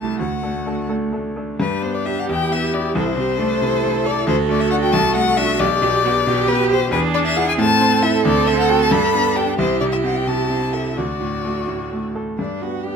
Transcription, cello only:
Already playing: A3
1.59 D4
2.27 E4
2.95 A4
3.17 G4
3.39 A4
4.27 A4
5.60 G4
5.83 G4
6.06 F#4
6.27 G4
6.93 G#4
7.59 A4
9.58 G4
10.97 F#4
12.38 D4
12.62 F#4
12.84 G4

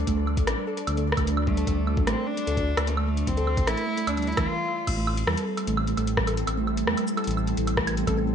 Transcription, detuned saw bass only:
0.07 D2
0.47 A1
0.87 D2
1.17 D2
1.67 D2
2.07 A1
2.47 D2
2.77 D2
3.27 D2
3.67 A1
4.07 D2
4.37 D2
4.87 A1
5.27 E2
5.67 A1
5.97 A1
6.47 A1
6.87 E2
7.27 A1
7.57 A1
8.07 A1

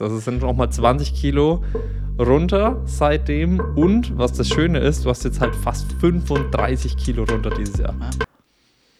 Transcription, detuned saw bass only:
0.36 C2
1.52 G1
2.21 C2
3.36 D2
3.82 C2
4.06 C2
5.20 G1
5.89 C2
7.06 G1
7.75 C2

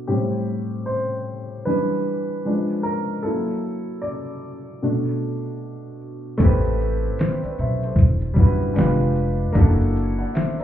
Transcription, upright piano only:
Already playing: B2 A3 D4
0.07 A2 G3 C4 G4
0.86 C5
1.65 E3 G3 D4 B4
2.45 F3 G#3 D4
2.83 A#4
3.23 F#3 A#3 E4 A4
4.02 D5
4.82 B2 A3 D4
6.38 A3 C4 E4
6.42 G4 B4
7.19 A4 C5
7.44 B4 D5
7.60 C5 E5
7.84 A4 C5
8.34 G3 D4 E4
8.38 F#4 B4
8.74 G#3 D4 F4
8.78 G4 B4
9.52 A#3 D4 E4
9.57 F#4 A4
10.19 D5 F#5
10.34 C5 E5
10.59 A#4 D5

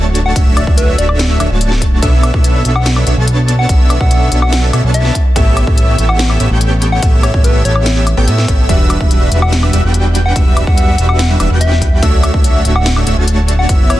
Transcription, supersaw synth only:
Already playing: A3 D4 F#4 C#5 A5
0.36 A3 D4 F#4 C#5 E5
0.67 A3 D4 F#4 C#5 E5
0.98 A3 D4 F#4 C#5 E5
1.40 A3 D4 F#4 C#5 E5
1.51 A3 D4 F#4 C#5 A5
2.02 B3 D4 A4 C#5 E5
2.34 B3 D4 A4 C#5 E5
2.65 B3 D4 A4 C#5 E5
3.07 B3 D4 A4 C#5 E5
3.17 B3 D4 A4 C#5 A5
3.69 B3 D4 A4 C#5 E5
4.01 B3 D4 A4 C#5 E5
4.32 B3 D4 A4 C#5 E5
4.73 B3 D4 A4 C#5 E5
4.84 B3 D4 A4 C#5 A5
5.36 B3 G4 A4 C#5 E5
5.67 B3 G4 A4 C#5 E5
5.98 B3 G4 A4 C#5 E5
6.40 B3 G4 A4 C#5 E5
6.51 B3 G4 A4 C#5 G5
7.03 B3 G4 A4 C#5 E5
7.34 B3 G4 A4 C#5 E5
7.65 B3 G4 A4 C#5 E5
8.17 B3 G4 A4 C#5 G5
8.28 B3 G4 A4 C#5 E5
8.48 B3 G4 A4 C#5 E5
8.69 G3 D4 F#4 B4 E5
9.01 G3 D4 F#4 B4 E5
9.32 G3 D4 F#4 B4 E5
9.73 G3 D4 F#4 B4 E5
9.84 G3 D4 F#4 B4 G5
10.36 G3 D4 F#4 B4 E5
10.67 G3 D4 F#4 B4 E5
10.98 G3 D4 F#4 B4 E5
11.40 G3 D4 F#4 B4 E5
11.51 G3 D4 F#4 B4 G5
12.03 A3 D4 F#4 C#5 E5
12.34 A3 D4 F#4 C#5 E5
12.65 A3 D4 F#4 C#5 E5
13.07 A3 D4 F#4 C#5 E5
13.17 A3 D4 F#4 C#5 A5
13.69 B3 E4 F#4 C#5 E5

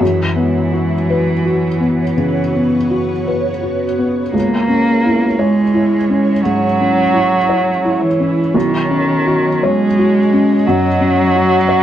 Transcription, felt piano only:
0.01 F#2
0.36 B3
0.72 F#4
1.09 B4
1.45 F#4
1.80 B3
2.17 C#3
2.54 B3
2.90 F#4
3.27 B4
3.62 F#4
3.98 B3
4.34 C#2
4.68 C#4
5.05 E4
5.39 C#5
5.74 E4
6.10 C#4
6.45 G#2
6.80 C#4
7.13 E4
7.49 C#5
7.85 E4
8.20 C#4
8.54 B1
8.91 C#4
9.27 F#4
9.63 C#5
9.98 F#4
10.33 C#4
10.68 F#2
11.00 C#4
11.35 F#4
11.69 C#5

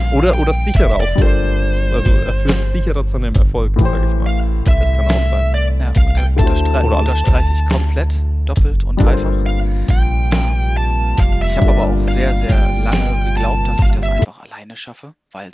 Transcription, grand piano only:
Already playing: G3 D4 F4 A4 A#4 C5
1.16 G3 D4 F4
1.21 A4 A#4 D5
3.76 A2 A3
3.81 E3 G4
3.85 C5
6.36 D3 A3
6.41 E4 F#4
6.46 C5
8.97 G3 D4 F4
9.03 A4 A#4 B4
9.13 C5
11.58 G3 D4 F4
11.64 A4 A#4 D5
14.19 A2 A3

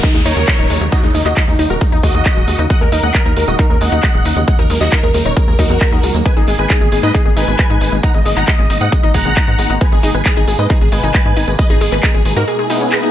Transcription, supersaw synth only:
0.03 D#4
0.15 D#4
0.26 A#4 C#5
0.92 F#4 D#5
1.03 D#4
1.14 D#4
1.25 F#4 D#5
1.37 D#4
1.48 D#4
1.59 D#4
1.70 F#4 A#4
1.81 D#4
1.92 D#4
2.03 F#4 D#5
2.70 D#5 F#5
2.81 A#4
2.92 A#4
3.03 D#5 F#5
3.14 A#4
3.25 A#4
3.37 A#4
3.48 F#4 D#5
3.59 A#4
3.70 A#4
3.81 D#5 F#5
4.47 D#5 F#5
4.59 A#4
4.70 A#4
4.81 F#4 D#5
4.92 A#4
5.03 A#4
5.14 A#4
5.25 A#4 C#5
5.37 A#4
5.48 A#4
5.59 F#4 A#4
6.25 B4 G#5
6.37 G#4
6.48 G#4
6.59 B4 G#5
6.70 G#4
6.81 G#4
6.92 G#4
7.03 B4 D#5
7.14 G#4
7.25 G#4
7.36 B4 G#5
8.03 F#5 A#5
8.14 D#5
8.26 D#5
8.37 F#5 A#5
8.48 D#5
8.59 D#5
8.70 D#5
8.81 D#5 F#5
8.92 D#5
9.03 D#5
9.14 F#5 A#5
9.81 B4 G#5
9.92 G#4
10.03 G#4
10.15 B4 G#5
10.25 G#4
10.37 G#4
10.48 G#4
10.59 B4 D#5
10.70 G#4
10.81 G#4
10.92 B4 G#5
11.59 B4 D#5
11.70 G#4
11.81 G#4
11.92 G#4 B4
12.03 G#4
12.15 G#4
12.25 G#4
12.37 F#4 A#4
12.48 G#4
12.59 G#4
12.70 B3 G#4

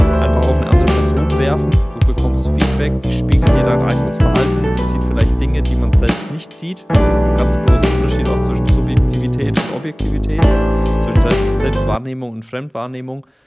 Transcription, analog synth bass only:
0.00 D2
0.73 D2
2.17 C2
2.45 D2
2.60 C2
3.04 B1
3.47 C2
4.20 B1
5.94 C2
6.95 B1
7.68 B1
9.41 A1
10.00 G#1
10.43 A1
11.16 G1

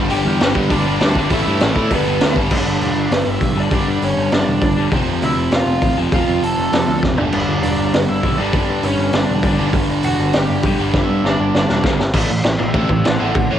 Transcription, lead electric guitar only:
0.11 G4 G5
0.70 D4 D5
1.34 E4 E5
1.63 E4 E5
1.94 B3 B4
2.52 D4 D5
2.82 D4 D5
3.13 B3 B4
3.29 E4 E5
3.60 D4 D5
3.74 D4 D5
4.04 C#4 C#5
4.33 D4 D5
4.65 D4 D5
5.24 E4 E5
5.54 F4 F5
6.14 F4 F5
6.44 A4 A5
7.33 D4 D5
7.63 D4 D5
7.94 B3 B4
8.09 E4 E5
8.37 D4 D5
8.53 D4 D5
8.85 C#4 C#5
9.16 D4 D5
9.45 D4 D5
10.05 F#4 F#5
10.37 G4 G5
10.97 E4 E5
11.25 D4 D5
12.60 G4 E5
12.73 G4 E5
12.90 G4 E5
13.06 A4 F#5
13.22 A4 F#5
13.35 A4 F#5
13.51 C#5

